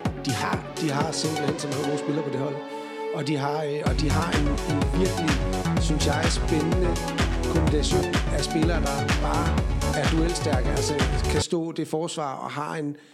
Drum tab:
RD |----------------|----------------|x---x---x---x---|x---x---x---x---|
HH |x-oxx-oxx-oxx-ox|----------------|x-oxx-oxx-oxx-ox|x-oxx-oxx-oxx-ox|
CP |----------------|----------------|----x-------x---|----x-------xx--|
T2 |--o-------o---o-|----------------|-o--o--o--o--o--|o--o--o--o--o--o|
BD |o---o---o---o---|----------------|o---o---o---o---|o---o---o---o---|

RD |x---x---x---x---|x---x---x---x---|
HH |x-oxx-oxx-oxx-ox|x-oxx-oxx-oxx-ox|
CP |----x-------x---|----x-------xx--|
T2 |--o--o--o--o--o-|-o--o--o--o--o--|
BD |o---o---o---o---|o---o---o---o---|